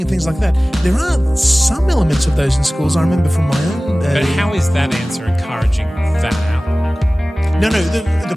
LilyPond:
<<
  \new Staff \with { instrumentName = "Analog synth pad" } { \time 4/4 \key c \dorian \tempo 4 = 86 << { c''1~ | c''1 | ees''1 | } \\ { <ees g c' g'>1 | <f a c' a'>1 | <g bes ees' bes'>1 | } >> }
  \new Staff \with { instrumentName = "Clean electric guitar" } { \clef bass \time 4/4 \key c \dorian c16 ees16 g16 c'16 g16 ees16 c16 ees16 g16 c'16 g16 ees16 c16 ees16 g16 c'16 | a,16 c16 f16 a16 f16 c16 a,16 c16 f16 a16 f16 c16 a,16 c16 f16 a16 | bes,16 ees16 g16 bes16 g16 ees16 bes,16 ees16 g16 bes16 g16 ees16 bes,16 ees16 g16 bes16 | }
  \new Staff \with { instrumentName = "Analog synth bass" } { \clef bass \time 4/4 \key c \dorian c,8 c,8 c,8 c,8 c,8 c,8 c,8 c,8 | f,8 f,8 f,8 f,8 f,8 f,8 f,8 f,8 | ees,8 ees,8 ees,8 ees,8 ees,8 ees,8 ees,8 ees,8 | }
  \new DrumStaff \with { instrumentName = "Drums" } \drummode { \time 4/4 r4 sn4 r4 sn4 | r4 sn4 sn4 sn4 | bd4 sn4 bd4 sn4 | }
>>